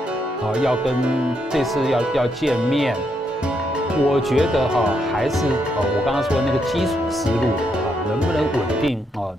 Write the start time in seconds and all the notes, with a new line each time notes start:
0.07 A2 E3 C#4 E4 F#4
0.38 E3 C#4 E4 G#4
0.54 A2 F#3 A3 D4 A4
0.86 A2 F#3 A3 D4 F#4
1.03 A2 F#3 A3 D4 E4
1.35 F#3 A3 D4 E4
1.50 G#2 E3 B3 E4 F#4
1.68 A4
1.83 G#2 E3 B3 E4 A4
1.99 G#2 E3 B3 E4 B4
2.31 E3 B3 E4
2.46 A2 E3 C#4 E4 B4
2.77 A2 E3 C#4 E4 A4
2.92 A2 E3 C#4 E4 A4
3.27 E3 C#4 E4
3.42 A2 E3 C#4 E4, bodhran
3.60 bodhran
3.75 A2 E3 C#4 E4 A4, bodhran
3.89 A2 E3 C#4 E4 F#4, bodhran
4.21 E3 C#4 E4 G#4
4.36 A2 F#3 A3 D4 A4, bodhran
4.54 bodhran
4.69 A2 F#3 A3 D4 F#4
4.84 A2 F#3 A3 D4 E4, bodhran
5.17 F#3 A3 D4 E4
5.33 A2 F#3 B3 D4 F#4, bodhran
5.49 A4, bodhran
5.65 A2 F#3 B3 D4 A4, bodhran
5.81 A2 F#3 B3 D4 B4, bodhran
6.13 F#3 B3 D4 D5
6.29 G#2 E3 B3 E4 C#5, bodhran
6.47 bodhran
6.61 G#2 E3 B3 E4 B4, bodhran
6.77 G#2 E3 B3 E4, bodhran
7.10 E3 B3 E4
7.24 A2 E3 C#4 E4, bodhran
7.42 bodhran
7.57 A2 E3 C#4 E4 A4, bodhran
7.73 A2 E3 C#4 E4 F#4, bodhran
7.85 G#4
7.94 F#4
8.05 E3 C#4 E4 G#4
8.20 A2 F#3 A3 D4 A4, bodhran
8.39 bodhran
8.52 A2 F#3 A3 D4 F#4, bodhran
8.69 A2 F#3 A3 D4 E4, bodhran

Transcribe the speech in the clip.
啊，要跟这次要要见面。我觉得哈，还是呃我刚刚说的那个基础思路的哈，能不能稳定啊？